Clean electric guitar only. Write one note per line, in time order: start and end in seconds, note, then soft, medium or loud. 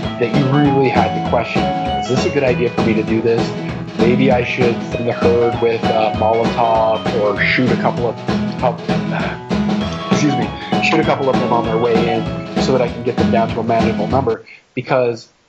0.05 0.34 E5 loud
0.35 0.53 E5 loud
0.54 0.65 F#5 loud
0.66 0.96 G#5 loud
0.97 1.27 F#5 loud
1.27 1.58 E5 medium
1.59 1.87 F#5 loud
1.89 2.05 F#5 loud
2.06 2.18 E5 medium
2.18 2.49 C#5 medium
2.49 2.94 B4 medium
4.93 5.23 D#5 loud
5.24 5.42 D#5 loud
5.42 5.54 F#5 medium
5.54 5.84 G#5 loud
5.84 6.15 F#5 loud
6.15 6.33 D#5 loud
6.33 6.45 C#5 medium
6.45 6.63 B4 medium
6.64 6.94 D#5 loud
6.95 7.23 D#5 medium
7.38 9.48 E5 loud
9.81 10.10 E5 medium
10.11 10.28 E5 loud
10.28 10.41 F#5 medium
10.41 10.72 G#5 loud
10.72 11.04 F#5 loud
11.04 11.32 E5 loud
11.35 11.63 C#5 loud
11.65 11.83 C#5 medium
11.83 11.95 E5 medium
11.95 11.97 F#5 loud
11.99 12.04 E5 medium
12.06 12.15 F#5 medium
12.15 12.76 E5 medium